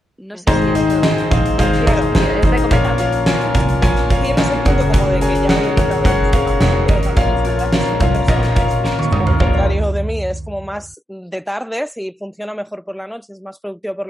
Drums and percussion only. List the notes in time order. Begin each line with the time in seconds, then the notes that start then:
0.47 kick, closed hi-hat
0.62 closed hi-hat
0.75 closed hi-hat
0.90 closed hi-hat
1.03 snare
1.18 closed hi-hat
1.31 kick, closed hi-hat
1.46 closed hi-hat
1.59 kick, closed hi-hat
1.73 snare, closed hi-hat
1.87 kick, closed hi-hat
2.02 closed hi-hat
2.15 snare
2.42 kick, closed hi-hat
2.57 closed hi-hat
2.71 kick, closed hi-hat
2.84 closed hi-hat
2.98 closed hi-hat
3.12 closed hi-hat
3.26 snare
3.41 closed hi-hat
3.55 kick, closed hi-hat
3.69 closed hi-hat
3.82 kick, closed hi-hat
3.96 snare, closed hi-hat
4.10 kick, closed hi-hat
4.24 closed hi-hat
4.37 snare
4.52 closed hi-hat
4.65 kick, closed hi-hat
4.80 closed hi-hat
4.94 kick, closed hi-hat
5.21 closed hi-hat
5.35 closed hi-hat
5.49 snare
5.63 closed hi-hat
5.77 kick, closed hi-hat
5.91 closed hi-hat
6.05 kick, closed hi-hat
6.33 kick, closed hi-hat
6.47 closed hi-hat
6.61 snare
6.88 kick, closed hi-hat
7.03 closed hi-hat
7.16 kick, closed hi-hat
7.45 closed hi-hat
7.59 closed hi-hat
7.73 snare
7.87 closed hi-hat
8.00 kick, closed hi-hat
8.14 closed hi-hat
8.28 kick, closed hi-hat
8.43 snare, closed hi-hat
8.56 kick, closed hi-hat
8.71 closed hi-hat
8.85 snare
8.99 high tom
9.13 mid tom
9.27 floor tom
9.40 kick